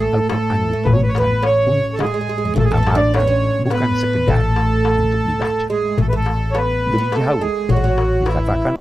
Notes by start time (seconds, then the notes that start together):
Already playing: A2
0.00 A3 A4, darbuka ka
0.29 A3 A4, darbuka tek
0.73 A3
0.84 A1 B4, darbuka dum
0.93 C#5
1.03 B4
1.08 C#5
1.15 B3, darbuka tek
1.19 B4
1.42 C#4 C#5, darbuka tek
1.72 darbuka ka
1.93 A4
1.99 G#3 G#4, darbuka tek
2.06 G#3
2.14 G#3
2.21 G#3
2.29 G#3
2.38 G#3
2.45 G#3
2.56 A1 A2 A3 A4, darbuka dum
2.64 G#4
2.71 A3 A4
2.77 B3
2.83 A3, darbuka tek
2.95 D4 D5
3.14 C#4 C#5, darbuka tek
3.20 B3
3.27 C#4
3.43 darbuka ka
3.64 C#5
3.70 B3 B4, darbuka tek
4.28 A1 A3 A4, darbuka dum
4.56 darbuka tek
4.85 darbuka tek
5.13 darbuka ka
5.42 darbuka tek
5.70 G#3 G#4
5.98 A1 A3 A4, darbuka dum
6.09 A3 B4
6.16 A4
6.26 darbuka tek
6.51 B3 C#5, darbuka tek
6.58 B4
6.98 B3
7.12 A3 A4, darbuka tek
7.41 G#3 G#4
7.69 A1 F#3 F#4, darbuka dum
7.76 G#3
7.84 F#3
7.98 darbuka tek
8.26 E3 E4, darbuka tek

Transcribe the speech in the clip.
Al-Quran diturunkan untuk diamalkan, bukan sekedar untuk dibaca. Lebih jauh, dikatakan